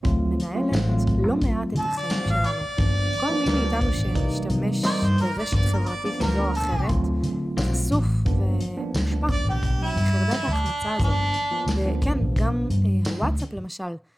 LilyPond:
<<
  \new Staff \with { instrumentName = "Harmonica" } { \time 4/4 \key d \dorian \tempo 4 = 88 r2 r8 a'16 d''8 eis''16 d''8~ | d''2~ d''8 r8 d''16 c''16 bes'16 d''16 | d''16 ais'16 d''16 d''16 ais'8 a'8 r2 | r4. d''16 g'8 e'4 d'8. |
d'4 r2. | }
  \new Staff \with { instrumentName = "Clean electric guitar" } { \time 4/4 \key d \dorian r4 <d c' eis' fis'>8 r4. <d c' eis' fis'>8 r8 | r4 <g b f' ais'>8 r4. <c' e' bes' dis''>8 r8 | r4 <g b f' ais'>8 r4. <d c' eis' fis'>8 r8 | r1 |
r1 | }
  \new Staff \with { instrumentName = "Tine electric piano" } { \time 4/4 \key d \dorian <fis a c' eis'>8 r16 <fis a c' eis'>16 r16 <fis a c' eis'>4~ <fis a c' eis'>16 r4. | <f ais b d'>8 r16 <f ais b d'>16 r16 <f ais b d'>8. <e g bes dis'>4. r8 | <f ais b d'>8 r16 <f ais b d'>16 r16 <f ais b d'>8. <fis a c' eis'>4. r8 | <f ais b d'>8 r16 <f ais b d'>16 r16 <f ais b d'>4~ <f ais b d'>16 r4. |
<f ais b d'>8 r16 <f ais b f'>16 r16 <f ais b d'>4~ <f ais b d'>16 r4. | }
  \new Staff \with { instrumentName = "Fingered electric bass" } { \clef bass \time 4/4 \key d \dorian d,8 r8 a,,8. fis,8. d8 r16 a,,16 r8 | g,,8 r8 d,8. b,,16 c,8 c8 r16 g,16 r8 | g,,8 r8 d,8. c,16 d,8 d8 b,,8 a,,8 | g,,8 r8 d,8. b,,8. g,8 r16 d,16 r8 |
g,,8 r8 d,8. b,,8. g,8 r16 d,16 r8 | }
  \new DrumStaff \with { instrumentName = "Drums" } \drummode { \time 4/4 <hh bd>8 hh8 <hh sn tamb>8 <hh bd>8 <hh bd>8 hh8 <hh sn tamb>8 hh8 | <hh bd>8 hh8 <hh sn tamb>8 <hh bd>8 <hh bd>8 hh8 <hh sn tamb>8 hh8 | <hh bd>8 hh8 <hh sn tamb>8 hh8 <hh bd>8 hh8 <hh sn tamb>8 hh8 | <hh bd>8 hh8 <hh sn tamb>8 <hh bd>8 <hh bd>8 hh8 <hh sn tamb>8 hh8 |
<hh bd>8 hh8 <hh sn tamb>8 <hh bd>8 <hh bd>8 hh8 <hh sn tamb>8 hh8 | }
>>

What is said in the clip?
מנהלת לא מעט את החיים שלנו. כל מי מאיתנו שמשתמש ברשת חברתית כזו או אחרת, חשוף ומושפע מחרדת ההחמצה הזו. וכן, גם אה, הוואטסאפ למשל,